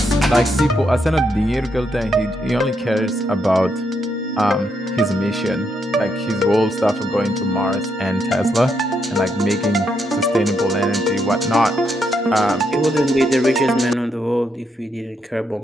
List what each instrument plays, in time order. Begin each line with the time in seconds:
Already playing: ambient pad C3 A3 C4 D4 F4, synth pluck C6
0.00 detuned saw bass G1
0.10 synth arpeggio sound D4, snare, closed hi-hat, maracas
0.22 snare, clap, closed hi-hat, maracas
0.34 detuned saw bass C2, synth arpeggio sound F4, snare, closed hi-hat, maracas
0.45 closed hi-hat, open hi-hat, maracas
0.58 synth arpeggio sound A#4, snare, closed hi-hat, maracas
0.70 ambient pad C3 A#3 C4 D#4 A#4, synth texture A#4 A6, synth pluck D#5, closed hi-hat, sub drop
1.06 closed hi-hat
1.17 synth pluck G5, closed hi-hat
1.30 closed hi-hat
1.54 closed hi-hat
1.65 closed hi-hat
2.01 closed hi-hat
2.13 synth pluck D#5, closed hi-hat
2.49 closed hi-hat
2.60 synth pluck C5, closed hi-hat
2.73 closed hi-hat
2.97 closed hi-hat
3.08 closed hi-hat
3.21 closed hi-hat
3.44 closed hi-hat
3.56 closed hi-hat
3.92 closed hi-hat
4.03 closed hi-hat
4.40 closed hi-hat
4.51 synth pluck C5, closed hi-hat
4.87 closed hi-hat
4.98 synth pluck D#5, closed hi-hat
5.11 closed hi-hat
5.35 closed hi-hat
5.46 closed hi-hat
5.83 closed hi-hat
5.94 synth pluck D5, closed hi-hat
6.30 closed hi-hat
6.41 synth pluck A#4, closed hi-hat
6.54 closed hi-hat
6.78 closed hi-hat
6.89 closed hi-hat
7.02 closed hi-hat
7.25 closed hi-hat
7.37 closed hi-hat
7.73 closed hi-hat
7.84 closed hi-hat
8.21 closed hi-hat
8.32 ambient pad F4 A#4, synth pluck F5, closed hi-hat, maracas
8.44 synth arpeggio sound A#3
8.55 maracas
8.68 synth arpeggio sound D4, closed hi-hat, maracas
8.79 synth pluck A5, closed hi-hat, maracas
8.92 synth arpeggio sound F4, closed hi-hat
9.03 maracas
9.16 synth arpeggio sound A#4, closed hi-hat, maracas
9.26 closed hi-hat, maracas
9.40 synth arpeggio sound F4, maracas
9.50 maracas
9.63 synth arpeggio sound D4, closed hi-hat, maracas
9.75 synth pluck F5, closed hi-hat, maracas
9.87 synth arpeggio sound A#3
9.99 maracas
10.11 synth arpeggio sound D4, closed hi-hat, maracas
10.22 synth pluck D5, closed hi-hat, maracas
10.35 synth arpeggio sound F4, closed hi-hat
10.46 maracas
10.59 synth arpeggio sound A#4, closed hi-hat, maracas
10.70 closed hi-hat, maracas
10.82 synth arpeggio sound F4, closed hi-hat
10.94 maracas
11.06 synth arpeggio sound A#4, closed hi-hat, maracas
11.17 closed hi-hat, maracas
11.30 synth arpeggio sound A#3, maracas
11.41 maracas
11.54 synth arpeggio sound D4, closed hi-hat, maracas
11.65 closed hi-hat, maracas
11.78 synth arpeggio sound F4
11.89 maracas
12.02 synth arpeggio sound A#4, closed hi-hat, maracas
12.12 synth pluck F5, closed hi-hat, maracas
12.25 synth arpeggio sound A#3
12.36 maracas
12.49 synth arpeggio sound D4, closed hi-hat, maracas
12.60 synth pluck A5, closed hi-hat, maracas
12.73 synth arpeggio sound F4, closed hi-hat
12.84 maracas
12.97 synth arpeggio sound A#4, closed hi-hat, maracas
13.08 closed hi-hat, maracas
13.20 synth arpeggio sound F4, maracas
13.32 maracas
13.44 synth arpeggio sound D4, closed hi-hat, maracas
13.56 synth pluck A#5, closed hi-hat, maracas
13.68 synth arpeggio sound A#3
13.79 maracas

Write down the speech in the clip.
like, tipo, a cena do dinheiro que ele tem, he, he only cares about um his mission, like his whole stuff of going to Mars and Tesla and like making sustainable energy, whatnot. Um, He wouldn't be the richest man on the world if he didn't care about